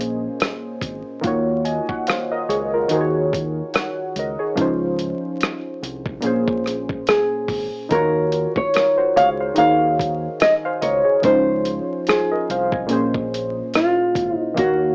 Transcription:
Already playing: fingered electric bass A#1, synth keys A#2 A#3 C#4 G#4 C5 D#5 G#5, nylon-string guitar F4
0.00 closed hi-hat
0.40 cross-stick, closed hi-hat
0.81 fingered electric bass G#1, kick, closed hi-hat
1.21 fingered electric bass D#2, synth keys D#3 A#3 F4, kick, closed hi-hat
1.25 synth keys F#4 C#5
1.64 synth keys D#5 G#5, closed hi-hat
1.89 synth keys C#5 F#5, kick
2.07 synth keys C5 F5, cross-stick, closed hi-hat
2.31 synth keys A#4 D#5
2.49 fingered electric bass C#2, synth keys G#4 C#5, closed hi-hat
2.74 synth keys F4 A#4
2.88 fingered electric bass D#2, synth keys D#3 D#4 F#4 G#4, closed hi-hat
2.93 synth keys A#4 C5
3.01 synth keys C#5
3.33 kick, closed hi-hat
3.74 synth keys C#5 F#5, cross-stick, closed hi-hat
4.16 fingered electric bass C#2, synth keys A#4 D#5, closed hi-hat
4.39 synth keys G#4 C#5
4.55 fingered electric bass C#2, synth keys F3 C#4 D#4, kick, closed hi-hat
4.60 synth keys F4 C5
4.99 closed hi-hat
5.41 cross-stick, closed hi-hat
5.83 fingered electric bass C2, closed hi-hat
6.06 kick
6.21 fingered electric bass A#1, synth keys A#2 A#3 C#4, closed hi-hat
6.25 synth keys G#4 C5
6.48 kick
6.66 cross-stick, closed hi-hat
6.89 kick
7.07 nylon-string guitar G#4, cross-stick, closed hi-hat
7.48 fingered electric bass G#1, kick, open hi-hat
7.89 fingered electric bass D#2, synth keys D#3 D#4 F4, nylon-string guitar A#4, kick, closed hi-hat
7.93 synth keys F#4 C#5
8.32 closed hi-hat
8.56 nylon-string guitar C#5, kick
8.74 synth keys F4 A#4, cross-stick, closed hi-hat
8.98 synth keys F#4 C5
9.16 fingered electric bass C#2, synth keys G#4 C#5, nylon-string guitar F5, closed hi-hat
9.40 synth keys C5 F5
9.54 fingered electric bass D#2, synth keys D#3 D#4 F#4 G#4, closed hi-hat
9.58 synth keys A#4 C#5, nylon-string guitar F5
10.00 kick, closed hi-hat
10.40 synth keys D#5 G#5, nylon-string guitar D#5, cross-stick, closed hi-hat
10.65 synth keys C5 F5
10.82 fingered electric bass C#2, synth keys A#4 D#5, nylon-string guitar C#5, closed hi-hat
11.05 synth keys G#4 C#5
11.22 fingered electric bass C#2, synth keys F3 C#4 D#4, nylon-string guitar C5, kick, closed hi-hat
11.27 synth keys F4 C5
11.65 closed hi-hat
12.07 synth keys F4 C5, nylon-string guitar G#4, cross-stick, closed hi-hat
12.32 synth keys A#4 D#5
12.49 fingered electric bass C2, synth keys C5 F5, closed hi-hat
12.72 synth keys D#5 G#5, kick
12.87 synth keys A#2 A#3 C#4, closed hi-hat
12.91 fingered electric bass A#1, synth keys G#4 C5
13.14 kick
13.34 closed hi-hat
13.73 nylon-string guitar F4, cross-stick, closed hi-hat
14.15 fingered electric bass G#1, kick, closed hi-hat
14.37 nylon-string guitar D#4
14.54 fingered electric bass D#2, synth keys D#3 A#3 F5, kick, closed hi-hat
14.58 synth keys F#4 C#5, nylon-string guitar F#4

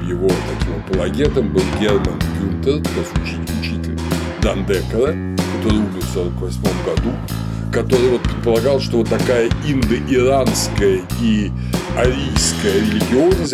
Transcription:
0.00 picked electric bass A1
0.29 snare, closed hi-hat
0.47 snare
0.61 kick
0.93 picked electric bass D2, kick
1.25 kick
1.58 snare
1.73 mid tom
1.89 picked electric bass D2, floor tom
2.05 kick
2.21 picked electric bass E2, kick, closed hi-hat
2.85 snare, closed hi-hat
3.16 picked electric bass E2, kick
3.47 picked electric bass E2, closed hi-hat
3.97 snare
4.11 snare, closed hi-hat
4.42 picked electric bass B1, kick
4.74 closed hi-hat
5.07 picked electric bass F#2
5.38 snare, closed hi-hat
5.70 kick
6.01 picked electric bass B1, closed hi-hat
6.65 snare, closed hi-hat
6.97 picked electric bass A1, kick
7.28 picked electric bass A1, closed hi-hat
7.92 snare, closed hi-hat
8.25 picked electric bass A1, kick
8.56 picked electric bass A1, closed hi-hat
9.05 snare
9.19 snare, closed hi-hat
9.51 picked electric bass A1, kick
9.82 picked electric bass D2, kick, closed hi-hat
10.16 picked electric bass A1
10.46 snare, closed hi-hat
10.63 snare
10.78 kick
11.10 picked electric bass B1, closed hi-hat
11.73 snare, closed hi-hat
11.90 picked electric bass B1
12.05 picked electric bass C#2, kick
12.21 picked electric bass D#2
12.36 picked electric bass E2, kick, crash
12.53 closed hi-hat
12.69 closed hi-hat
12.85 closed hi-hat
13.00 snare, closed hi-hat
13.17 snare
13.31 picked electric bass E2, kick, closed hi-hat

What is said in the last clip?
его таким апологетом был Герман Гюнтер, учитель Дандекера, который умер в 1948 году, который вот предполагал, что вот такая индо-иранская и арийская религиозность–